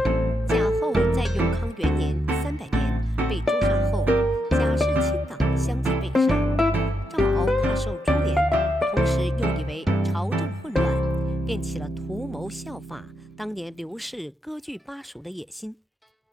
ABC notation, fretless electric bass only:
X:1
M:4/4
L:1/8
Q:"Swing" 1/4=134
K:C
V:1 name="Fretless electric bass" clef=bass
A,,,4 E,,,4 | D,,4 A,,,4 | G,,,4 D,,4 | C,,4 G,,,4 |
G,,,4 D,,4 | C,,4 G,,4 | C,,8- | C,,8 |]